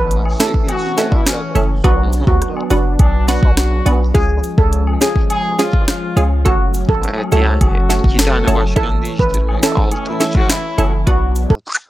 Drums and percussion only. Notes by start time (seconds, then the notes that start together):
0.11 closed hi-hat
0.25 high woodblock
0.40 cross-stick, snare, closed hi-hat, cabasa
0.54 kick
0.69 closed hi-hat, high woodblock
0.97 snare, closed hi-hat, cabasa
1.12 kick
1.27 cross-stick, snare, closed hi-hat
1.55 closed hi-hat, cabasa, high woodblock
1.84 kick, closed hi-hat
2.13 closed hi-hat, cabasa
2.27 kick
2.42 cross-stick, closed hi-hat
2.57 high woodblock
2.70 closed hi-hat, cabasa
2.99 kick, closed hi-hat, high woodblock
3.28 snare, closed hi-hat, cabasa
3.43 kick
3.57 cross-stick, snare, closed hi-hat
3.86 closed hi-hat, cabasa, high woodblock
4.15 kick, closed hi-hat
4.43 closed hi-hat, cabasa
4.58 kick
4.73 closed hi-hat
4.87 high woodblock
5.01 cross-stick, snare, closed hi-hat, cabasa
5.16 kick
5.30 closed hi-hat, high woodblock
5.59 snare, closed hi-hat, cabasa
5.73 kick
5.88 cross-stick, snare, closed hi-hat
6.17 closed hi-hat, cabasa, high woodblock
6.46 kick, closed hi-hat
6.74 closed hi-hat, cabasa
6.89 kick
7.03 closed hi-hat
7.18 high woodblock
7.32 closed hi-hat, cabasa
7.61 kick, closed hi-hat, high woodblock
7.90 snare, closed hi-hat, cabasa
8.04 kick
8.19 cross-stick, snare, closed hi-hat
8.48 closed hi-hat, cabasa, high woodblock
8.76 kick, closed hi-hat
9.05 closed hi-hat, cabasa
9.19 kick
9.34 closed hi-hat
9.49 high woodblock
9.62 cross-stick, snare, closed hi-hat, cabasa
9.77 kick
9.91 closed hi-hat, high woodblock
10.20 snare, closed hi-hat, cabasa
10.35 kick
10.49 cross-stick, snare, closed hi-hat
10.78 closed hi-hat, cabasa, high woodblock
11.07 kick, closed hi-hat
11.35 closed hi-hat, cabasa
11.50 kick